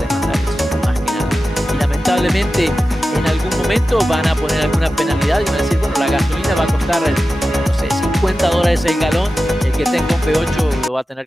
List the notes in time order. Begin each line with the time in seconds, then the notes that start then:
Already playing: E3 G#3 C#4
0.10 C#4, mid tom, open hi-hat, shaker
0.22 G#1 E4, shaker
0.34 kick, snare, shaker
0.47 G#1 G#4, shaker
0.59 D#2 C#5, open hi-hat, shaker
0.71 D#2, shaker
0.83 D#3 G#3 B3, kick, shaker
0.96 G#1, shaker
1.08 D#4, open hi-hat, shaker
1.20 G#1, mid tom, shaker
1.32 G#4, kick, snare, shaker
1.44 G#1, shaker
1.56 G#1 B4, open hi-hat, shaker
1.69 G#1 B4, shaker
1.81 kick, shaker
1.93 G#1, shaker
2.05 B3, open hi-hat, shaker
2.18 G#1 D#4, shaker
2.30 kick, snare, shaker
2.42 G#1 G#4, shaker
2.54 G#1 B4, mid tom, open hi-hat, shaker
2.66 F#1, shaker
2.78 B3, kick, shaker
2.91 G#1, snare, shaker
3.03 D#4, open hi-hat, shaker
3.15 G#1, mid tom, shaker
3.27 G#4, kick, snare, shaker
3.39 G#1, shaker
3.52 G#1 B4, open hi-hat, shaker
3.64 G#1 B4, shaker
3.76 kick, shaker
3.88 G#1, shaker
4.00 B3, mid tom, open hi-hat, shaker
4.12 G#2 D#4, shaker
4.25 kick, snare, shaker
4.37 G#1 G#4, shaker
4.49 G#1 B4, open hi-hat, shaker
4.61 G#1, shaker
4.73 E3 C#4, kick, shaker
4.86 C#2, shaker
4.98 E4, open hi-hat, shaker
5.10 C#2, mid tom, shaker
5.22 G#4, kick, snare, shaker
5.34 C#2, shaker
5.47 C#2 C#5, open hi-hat, shaker
5.59 C#2 C#5, shaker
5.71 kick, shaker
5.83 C#2, shaker
5.95 C#4, open hi-hat, shaker
6.08 C#2 E4, shaker
6.20 kick, snare, shaker
6.32 C#2 G#4, shaker
6.44 C#2 C#5, mid tom, open hi-hat, shaker
6.56 B1, shaker
6.69 C#4, kick, shaker
6.81 C#2, snare, shaker
6.93 E4, open hi-hat, shaker
7.05 C#2, mid tom, shaker
7.17 G#4, kick, snare, shaker
7.30 C#2, shaker
7.42 C#2 C#5, open hi-hat, shaker
7.54 C#2 C#5, shaker
7.66 kick, shaker
7.78 C#2, shaker
7.90 C#4, mid tom, open hi-hat, shaker
8.03 G#1 E4, shaker
8.15 kick, snare, shaker
8.27 G#1 G#4, shaker
8.39 D#2 C#5, open hi-hat, shaker
8.52 D#2, shaker
8.64 D#3 B3, kick, shaker
8.76 G#1, shaker
8.88 D#4, open hi-hat, shaker
9.00 G#1, mid tom, shaker
9.13 G#4, kick, snare, shaker
9.25 G#1, shaker
9.37 G#1 B4, open hi-hat, shaker
9.49 G#1 B4, shaker
9.61 kick, shaker
9.74 G#1, shaker
9.86 B3, open hi-hat, shaker
9.98 G#1 D#4, shaker
10.10 kick, snare, shaker
10.22 G#1 G#4, shaker
10.34 G#1 B4, mid tom, open hi-hat, shaker
10.47 F#1, shaker
10.59 F#3 B3, kick, shaker
10.71 G#1, snare, shaker
10.83 D#4, open hi-hat, shaker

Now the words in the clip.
demandar eso, más que nada. Y lamentablemente en algún momento van a poner alguna penalidad y van a decir, bueno, la gasolina va a costar, no sé, 50 dólares el galón, el que tenga un V8 lo va a tener